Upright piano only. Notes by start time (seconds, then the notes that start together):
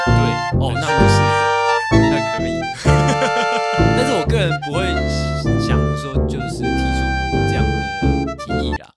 0.07 A#1 A#2 D3 F3 A#3 F4
0.53 F1 F2
0.99 G1 G2 D3 G3 A#3 F4
1.92 A1 A2 C#3 E3 A3 E4
2.38 E1 E2
2.85 D2 D3 F3 A3 F4
3.79 A1 A2 D3 F3 A3 F4
4.26 D2 D3
4.72 D2 D3 A3 C4 F4
5.44 A1 A2 D3 A3 C4 F4
5.69 D2 D3 A3 A#3 G4
6.15 D2 D3 A3 A#3 G4
6.44 A1
6.51 A#1
6.55 B1
6.61 C2 C3 E3 A#3 C4 G4
7.32 G1 G2 E3 A#3 C4 G4
7.56 C#2 C#3 E3 A3 C#4 A4
8.02 C#2 C#3 E3 A3 C#4 A4
8.49 D2 D3 F3 A3 D4 A4